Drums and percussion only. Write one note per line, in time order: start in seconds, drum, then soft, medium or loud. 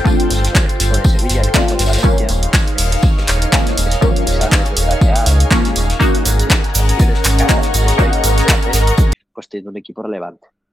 0.06 kick loud
0.06 tambourine medium
0.20 closed hi-hat medium
0.30 open hi-hat loud
0.30 tambourine medium
0.45 snare soft
0.45 closed hi-hat medium
0.55 kick loud
0.55 snare loud
0.55 clap loud
0.55 tambourine medium
0.69 closed hi-hat soft
0.80 snare medium
0.80 open hi-hat loud
0.80 tambourine medium
0.94 closed hi-hat medium
1.04 kick loud
1.04 tambourine medium
1.19 open hi-hat medium
1.29 snare soft
1.29 open hi-hat loud
1.29 tambourine medium
1.44 closed hi-hat medium
1.54 kick loud
1.54 snare loud
1.54 clap loud
1.54 tambourine medium
1.68 snare soft
1.68 closed hi-hat soft
1.79 snare medium
1.79 open hi-hat loud
1.79 tambourine medium
1.86 snare medium
1.86 tambourine medium
1.93 snare medium
1.93 closed hi-hat medium
1.93 tambourine medium
1.98 snare medium
1.98 tambourine medium
2.04 kick loud
2.04 tambourine medium
2.18 closed hi-hat soft
2.29 open hi-hat medium
2.29 tambourine medium
2.43 closed hi-hat medium
2.53 kick loud
2.53 snare loud
2.53 clap loud
2.53 tambourine medium
2.68 closed hi-hat soft
2.78 open hi-hat medium
2.78 open hi-hat loud
2.92 closed hi-hat medium
3.02 kick loud
3.02 tambourine medium
3.17 snare soft
3.28 snare medium
3.28 clap medium
3.28 open hi-hat loud
3.28 tambourine medium
3.42 closed hi-hat medium
3.42 closed hi-hat soft
3.52 kick loud
3.52 snare loud
3.52 clap loud
3.52 tambourine medium
3.67 snare soft
3.67 closed hi-hat soft
3.77 open hi-hat loud
3.77 tambourine medium
3.91 snare soft
3.91 closed hi-hat medium
4.02 kick loud
4.02 tambourine medium
4.16 closed hi-hat soft
4.27 open hi-hat loud
4.27 tambourine medium
4.40 snare soft
4.40 closed hi-hat medium
4.52 kick loud
4.52 snare loud
4.52 clap loud
4.52 tambourine medium
4.65 closed hi-hat soft
4.76 open hi-hat loud
4.76 tambourine medium
4.91 closed hi-hat medium
5.01 kick loud
5.01 tambourine medium
5.16 open hi-hat medium
5.26 snare soft
5.26 open hi-hat loud
5.26 tambourine medium
5.40 closed hi-hat medium
5.51 kick loud
5.51 snare loud
5.51 clap loud
5.51 tambourine medium
5.65 snare soft
5.65 closed hi-hat soft
5.76 open hi-hat loud
5.76 tambourine medium
5.90 snare medium
5.90 closed hi-hat medium
6.01 kick loud
6.01 tambourine medium
6.01 shaker soft
6.15 closed hi-hat soft
6.25 open hi-hat loud
6.25 tambourine medium
6.25 shaker medium
6.39 closed hi-hat medium
6.39 shaker soft
6.50 kick loud
6.50 snare loud
6.50 clap loud
6.50 tambourine medium
6.50 shaker soft
6.64 closed hi-hat soft
6.74 open hi-hat medium
6.74 open hi-hat loud
6.74 shaker medium
6.89 closed hi-hat medium
6.89 shaker soft
6.99 kick loud
6.99 tambourine medium
6.99 shaker medium
7.14 snare soft
7.24 snare medium
7.24 clap medium
7.24 open hi-hat loud
7.24 tambourine medium
7.24 shaker loud
7.39 closed hi-hat medium
7.39 closed hi-hat soft
7.39 shaker soft
7.48 kick loud
7.48 snare loud
7.48 clap loud
7.48 tambourine medium
7.48 shaker soft
7.62 snare soft
7.62 closed hi-hat soft
7.62 shaker soft
7.74 open hi-hat medium
7.74 tambourine medium
7.74 shaker medium
7.88 snare soft
7.88 closed hi-hat medium
7.88 shaker soft
7.99 kick loud
7.99 tambourine medium
7.99 shaker soft
8.13 closed hi-hat soft
8.24 open hi-hat medium
8.24 tambourine medium
8.24 shaker medium
8.38 snare soft
8.38 closed hi-hat medium
8.38 shaker soft
8.48 kick loud
8.48 snare loud
8.48 clap loud
8.48 tambourine medium
8.48 shaker medium
8.62 closed hi-hat soft
8.73 snare medium
8.73 open hi-hat loud
8.73 tambourine medium
8.73 shaker medium
8.87 closed hi-hat medium
8.87 shaker soft
8.97 kick loud
8.97 tambourine medium
8.97 shaker medium